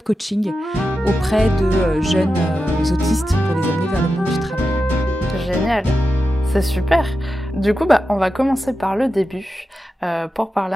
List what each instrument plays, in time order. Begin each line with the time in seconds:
0.46 duduk D#4
0.65 duduk F4
0.74 upright bass C2, steel-string acoustic guitar C3 G3 A#3 D#4 G4
0.79 duduk G4
0.96 duduk A#4
1.07 steel-string acoustic guitar C3 G3 A#3 D#4 G4
1.19 duduk F#4
1.27 steel-string acoustic guitar A#3 D#4 G4, duduk G4
1.38 upright bass G1, steel-string acoustic guitar C3 G3 A#3 D#4 G4
1.61 duduk F4
1.72 steel-string acoustic guitar C3 G3 A#3 D#4 G4
1.94 duduk D#4
2.03 upright bass F2, steel-string acoustic guitar F3 C4 D#4 G#4
2.26 duduk C4
2.35 steel-string acoustic guitar F3 C4 D#4 G#4
2.54 steel-string acoustic guitar C4 D#4 G#4
2.60 duduk D4
2.67 upright bass C2, steel-string acoustic guitar F3 C4 D#4 G#4
2.73 duduk D#4
2.99 steel-string acoustic guitar F3 C4 D#4 G#4
3.03 duduk D#4
3.22 duduk F4
3.30 upright bass G2, steel-string acoustic guitar D3 F3 B3 D4 G4
3.35 duduk G4
3.54 duduk B4
3.62 steel-string acoustic guitar D3 F3 B3 D4 G4
3.81 steel-string acoustic guitar B3 D4 G4
3.85 duduk G4
3.93 upright bass D2, steel-string acoustic guitar D3 F3 B3 D4 G4
3.98 duduk F4
4.17 duduk G4
4.25 steel-string acoustic guitar D3 F3 B3 D4 G4
4.50 duduk C5
4.58 upright bass C2, steel-string acoustic guitar C3 G3 A#3 D#4 G4
4.90 steel-string acoustic guitar C3 G3 A#3 D#4 G4
5.07 steel-string acoustic guitar A#3 D#4 G4
5.21 upright bass G1, steel-string acoustic guitar C3 G3 A#3 D#4 G4
5.53 steel-string acoustic guitar C3 G3 A#3 D#4 G4
5.84 upright bass C2, steel-string acoustic guitar C3 G3 A#3 D#4 G4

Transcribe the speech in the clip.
coaching auprès de jeunes autistes pour les amener vers le monde du travail. Génial. C'est super. Du coup, bah, on va commencer par le début pour parler